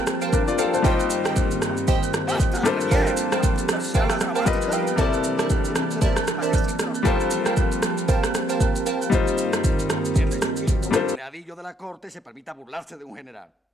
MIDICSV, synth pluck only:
0, 0, Header, 1, 2, 480
1, 0, Start_track
1, 0, Key_signature, -2, "minor"
1, 0, Tempo, 517241
1, 784, Time_signature, 4, 2, 24, 8
1, 10351, End_track
2, 0, Start_track
2, 0, Title_t, "Synth pluck"
2, 0, Program_c, 0, 84
2, 199, Note_on_c, 0, 70, 77
2, 200, Note_on_c, 0, 72, 71
2, 201, Note_on_c, 0, 77, 73
2, 203, Note_on_c, 0, 79, 71
2, 205, Note_on_c, 0, 81, 89
2, 517, Note_off_c, 0, 70, 0
2, 518, Note_off_c, 0, 72, 0
2, 519, Note_off_c, 0, 77, 0
2, 519, Note_off_c, 0, 79, 0
2, 521, Note_off_c, 0, 81, 0
2, 540, Note_on_c, 0, 70, 77
2, 542, Note_on_c, 0, 72, 73
2, 543, Note_on_c, 0, 77, 76
2, 545, Note_on_c, 0, 79, 72
2, 545, Note_on_c, 0, 81, 86
2, 766, Note_off_c, 0, 70, 0
2, 767, Note_off_c, 0, 72, 0
2, 767, Note_off_c, 0, 77, 0
2, 768, Note_off_c, 0, 79, 0
2, 768, Note_off_c, 0, 81, 0
2, 780, Note_on_c, 0, 67, 97
2, 782, Note_on_c, 0, 72, 84
2, 784, Note_on_c, 0, 75, 88
2, 786, Note_on_c, 0, 79, 107
2, 1128, Note_off_c, 0, 67, 0
2, 1129, Note_off_c, 0, 72, 0
2, 1130, Note_off_c, 0, 75, 0
2, 1130, Note_off_c, 0, 79, 0
2, 1159, Note_on_c, 0, 67, 78
2, 1161, Note_on_c, 0, 72, 72
2, 1163, Note_on_c, 0, 75, 71
2, 1165, Note_on_c, 0, 79, 85
2, 1241, Note_off_c, 0, 67, 0
2, 1242, Note_off_c, 0, 72, 0
2, 1243, Note_off_c, 0, 75, 0
2, 1244, Note_off_c, 0, 79, 0
2, 1741, Note_on_c, 0, 67, 97
2, 1743, Note_on_c, 0, 72, 86
2, 1744, Note_on_c, 0, 75, 87
2, 1747, Note_on_c, 0, 79, 101
2, 1853, Note_off_c, 0, 67, 0
2, 1854, Note_off_c, 0, 72, 0
2, 1855, Note_off_c, 0, 75, 0
2, 1856, Note_off_c, 0, 79, 0
2, 2122, Note_on_c, 0, 67, 77
2, 2123, Note_on_c, 0, 72, 73
2, 2125, Note_on_c, 0, 75, 71
2, 2127, Note_on_c, 0, 79, 85
2, 2202, Note_off_c, 0, 67, 0
2, 2203, Note_off_c, 0, 72, 0
2, 2204, Note_off_c, 0, 75, 0
2, 2205, Note_off_c, 0, 79, 0
2, 2702, Note_on_c, 0, 70, 96
2, 2703, Note_on_c, 0, 72, 83
2, 2704, Note_on_c, 0, 77, 88
2, 2706, Note_on_c, 0, 79, 87
2, 2708, Note_on_c, 0, 81, 104
2, 3049, Note_off_c, 0, 70, 0
2, 3049, Note_off_c, 0, 72, 0
2, 3050, Note_off_c, 0, 77, 0
2, 3051, Note_off_c, 0, 79, 0
2, 3052, Note_off_c, 0, 81, 0
2, 3079, Note_on_c, 0, 70, 76
2, 3081, Note_on_c, 0, 72, 71
2, 3083, Note_on_c, 0, 77, 71
2, 3084, Note_on_c, 0, 79, 70
2, 3085, Note_on_c, 0, 81, 88
2, 3161, Note_off_c, 0, 70, 0
2, 3162, Note_off_c, 0, 72, 0
2, 3163, Note_off_c, 0, 77, 0
2, 3163, Note_off_c, 0, 79, 0
2, 3164, Note_off_c, 0, 81, 0
2, 3661, Note_on_c, 0, 70, 89
2, 3663, Note_on_c, 0, 72, 86
2, 3664, Note_on_c, 0, 77, 85
2, 3665, Note_on_c, 0, 79, 86
2, 3666, Note_on_c, 0, 81, 103
2, 3773, Note_off_c, 0, 70, 0
2, 3774, Note_off_c, 0, 72, 0
2, 3775, Note_off_c, 0, 77, 0
2, 3775, Note_off_c, 0, 79, 0
2, 3775, Note_off_c, 0, 81, 0
2, 4040, Note_on_c, 0, 70, 77
2, 4041, Note_on_c, 0, 72, 69
2, 4042, Note_on_c, 0, 77, 75
2, 4044, Note_on_c, 0, 79, 74
2, 4045, Note_on_c, 0, 81, 88
2, 4142, Note_off_c, 0, 70, 0
2, 4143, Note_off_c, 0, 72, 0
2, 4143, Note_off_c, 0, 77, 0
2, 4144, Note_off_c, 0, 79, 0
2, 4145, Note_off_c, 0, 81, 0
2, 4381, Note_on_c, 0, 71, 79
2, 4383, Note_on_c, 0, 75, 73
2, 4385, Note_on_c, 0, 77, 76
2, 4387, Note_on_c, 0, 79, 86
2, 4607, Note_off_c, 0, 71, 0
2, 4607, Note_off_c, 0, 75, 0
2, 4608, Note_off_c, 0, 77, 0
2, 4609, Note_off_c, 0, 79, 0
2, 4621, Note_on_c, 0, 70, 100
2, 4622, Note_on_c, 0, 72, 91
2, 4624, Note_on_c, 0, 74, 90
2, 4624, Note_on_c, 0, 76, 86
2, 4626, Note_on_c, 0, 81, 107
2, 4968, Note_off_c, 0, 70, 0
2, 4968, Note_off_c, 0, 72, 0
2, 4970, Note_off_c, 0, 74, 0
2, 4970, Note_off_c, 0, 76, 0
2, 4971, Note_off_c, 0, 81, 0
2, 4999, Note_on_c, 0, 70, 78
2, 5000, Note_on_c, 0, 72, 69
2, 5002, Note_on_c, 0, 74, 71
2, 5003, Note_on_c, 0, 76, 69
2, 5004, Note_on_c, 0, 81, 86
2, 5081, Note_off_c, 0, 70, 0
2, 5082, Note_off_c, 0, 72, 0
2, 5082, Note_off_c, 0, 74, 0
2, 5083, Note_off_c, 0, 76, 0
2, 5084, Note_off_c, 0, 81, 0
2, 5580, Note_on_c, 0, 70, 94
2, 5581, Note_on_c, 0, 72, 84
2, 5582, Note_on_c, 0, 74, 85
2, 5584, Note_on_c, 0, 76, 83
2, 5586, Note_on_c, 0, 81, 101
2, 5692, Note_off_c, 0, 70, 0
2, 5693, Note_off_c, 0, 72, 0
2, 5693, Note_off_c, 0, 74, 0
2, 5694, Note_off_c, 0, 76, 0
2, 5695, Note_off_c, 0, 81, 0
2, 5961, Note_on_c, 0, 70, 76
2, 5963, Note_on_c, 0, 72, 71
2, 5964, Note_on_c, 0, 74, 71
2, 5965, Note_on_c, 0, 76, 72
2, 5966, Note_on_c, 0, 81, 90
2, 6042, Note_off_c, 0, 70, 0
2, 6043, Note_off_c, 0, 72, 0
2, 6044, Note_off_c, 0, 74, 0
2, 6044, Note_off_c, 0, 76, 0
2, 6045, Note_off_c, 0, 81, 0
2, 6541, Note_on_c, 0, 70, 97
2, 6543, Note_on_c, 0, 72, 85
2, 6544, Note_on_c, 0, 77, 89
2, 6545, Note_on_c, 0, 79, 88
2, 6547, Note_on_c, 0, 81, 105
2, 6888, Note_off_c, 0, 70, 0
2, 6889, Note_off_c, 0, 72, 0
2, 6890, Note_off_c, 0, 77, 0
2, 6890, Note_off_c, 0, 79, 0
2, 6891, Note_off_c, 0, 81, 0
2, 6921, Note_on_c, 0, 70, 79
2, 6923, Note_on_c, 0, 72, 68
2, 6924, Note_on_c, 0, 77, 69
2, 6925, Note_on_c, 0, 79, 74
2, 6927, Note_on_c, 0, 81, 84
2, 7002, Note_off_c, 0, 70, 0
2, 7003, Note_off_c, 0, 72, 0
2, 7004, Note_off_c, 0, 77, 0
2, 7004, Note_off_c, 0, 79, 0
2, 7005, Note_off_c, 0, 81, 0
2, 7501, Note_on_c, 0, 70, 91
2, 7503, Note_on_c, 0, 72, 86
2, 7504, Note_on_c, 0, 77, 85
2, 7506, Note_on_c, 0, 79, 88
2, 7507, Note_on_c, 0, 81, 103
2, 7613, Note_off_c, 0, 70, 0
2, 7614, Note_off_c, 0, 72, 0
2, 7615, Note_off_c, 0, 77, 0
2, 7615, Note_off_c, 0, 79, 0
2, 7616, Note_off_c, 0, 81, 0
2, 7880, Note_on_c, 0, 70, 79
2, 7882, Note_on_c, 0, 72, 71
2, 7883, Note_on_c, 0, 77, 75
2, 7884, Note_on_c, 0, 79, 72
2, 7886, Note_on_c, 0, 81, 87
2, 8198, Note_off_c, 0, 70, 0
2, 8199, Note_off_c, 0, 72, 0
2, 8199, Note_off_c, 0, 77, 0
2, 8200, Note_off_c, 0, 79, 0
2, 8201, Note_off_c, 0, 81, 0
2, 8223, Note_on_c, 0, 70, 80
2, 8225, Note_on_c, 0, 72, 73
2, 8225, Note_on_c, 0, 77, 72
2, 8226, Note_on_c, 0, 79, 74
2, 8228, Note_on_c, 0, 81, 84
2, 8447, Note_off_c, 0, 70, 0
2, 8448, Note_off_c, 0, 72, 0
2, 8448, Note_off_c, 0, 77, 0
2, 8449, Note_off_c, 0, 79, 0
2, 8450, Note_off_c, 0, 81, 0
2, 10351, End_track
0, 0, End_of_file